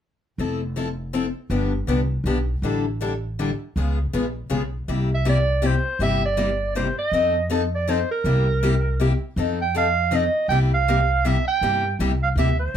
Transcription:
0.38 F1 F3 C4 E4 A4
0.76 F3 C4 E4 A4
1.13 F3 C4 E4 A4
1.50 G1 D3 F3 B3 D4 G4
1.87 C2 D3 F3 B3 D4 G4
2.24 B1 D3 F3 B3 D4 G4
2.62 A1 D3 G3 D4 E4 A4
3.01 D3 G3 D4 E4 A4
3.39 D3 G3 D4 E4 A4
3.76 C#2 C#3 G#3 B3 F4 G#4
4.13 A#1 C#3 G#3 B3 F4 G#4
4.50 B1 C#3 G#3 B3 F4 G#4
4.88 C2 C3 G3 A#3 E4 G4
5.14 E5
5.25 C3 G3 A#3 E4 G4 D5
5.62 C3 G3 A#3 E4 G4
5.66 C5
5.99 G1 C3 G3 A#3 E4 G4 E5
6.25 D5
6.37 C3 G3 A#3 E4 G4
6.75 C3 G3 A#3 E4 G4 C5
6.99 D#5
7.12 F2 F3 C4 D#4 A4
7.50 F3 C4 D#4 A4
7.75 D5
7.88 F3 C4 D#4 A4 C5
8.11 A#4
8.24 C2 C3 G3 A#3 E4 G4
8.63 C3 G3 A#3 E4 G4
9.00 C3 G3 A#3 E4 G4
9.36 F2 F3 C4 D#4 A4
9.62 G5
9.75 F3 C4 D#4 A4 F5
10.11 F3 C4 D#4 A4
10.15 D#5
10.48 C2 C3 G3 A#3 E4 G4 G5
10.74 F5
10.88 C3 G3 A#3 E4 G4
11.25 C3 G3 A#3 E4 G4 E5
11.48 G5
11.61 G2 C3 G3 A#3 E4 G4
11.99 C2 C3 G3 A#3 E4 G4
12.23 F5
12.36 D2 C3 G3 A#3 E4 G4 E5
12.59 C5

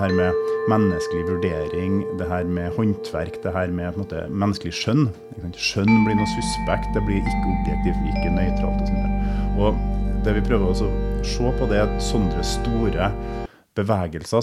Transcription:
Already playing: A#2 G4 C6 D6
0.09 A4
5.37 G1 A#2 G4
5.88 A3
6.18 F3
7.26 G3
8.15 D5

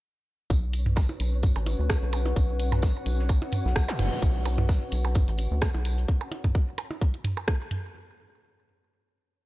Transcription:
0.50 B1 C#4 F#4 C#5, kick, tambourine, percussion blips
0.65 B4
0.73 closed hi-hat, tambourine
0.86 mid tom
0.96 kick, snare, tambourine, percussion blips
1.09 percussion blips
1.20 B1, closed hi-hat, tambourine
1.38 F#5
1.43 kick, mid tom, tambourine
1.56 A1, closed hi-hat, percussion blips
1.66 closed hi-hat, tambourine, percussion blips
1.79 D2
1.90 kick, cross-stick, snare, tambourine
2.02 B1
2.13 closed hi-hat, tambourine, percussion blips
2.25 closed hi-hat, percussion blips
2.36 B1, kick, tambourine
2.59 closed hi-hat, tambourine
2.72 snare, closed hi-hat, mid tom, percussion blips
2.82 kick, snare, tambourine, percussion blips
3.06 B1, closed hi-hat, tambourine
3.19 snare
3.29 kick, tambourine, percussion blips
3.42 closed hi-hat, percussion blips
3.52 closed hi-hat, mid tom, tambourine
3.65 B1, snare
3.76 B1, kick, cross-stick, snare, tambourine
3.88 snare, zap, percussion blips
3.99 F#1, closed hi-hat, mid tom, open hi-hat, percussion blips
4.12 snare
4.22 B1, kick, tambourine
4.45 closed hi-hat, tambourine, percussion blips
4.58 mid tom, percussion blips
4.69 kick, snare, tambourine
4.92 B1, closed hi-hat, tambourine
5.05 percussion blips
5.15 kick, mid tom, tambourine, percussion blips
5.28 A1, closed hi-hat
5.38 closed hi-hat, tambourine
5.51 D2
5.61 kick, cross-stick, snare, tambourine, percussion blips
5.74 B1, percussion blips
5.85 closed hi-hat, tambourine
5.98 closed hi-hat
6.08 kick
6.21 percussion blips
6.32 closed hi-hat, percussion blips
6.44 kick, closed hi-hat, mid tom
6.55 kick
6.78 closed hi-hat, percussion blips
6.91 percussion blips
7.01 kick
7.14 closed hi-hat
7.24 closed hi-hat, mid tom
7.37 percussion blips
7.48 kick, cross-stick, percussion blips
7.71 closed hi-hat, mid tom

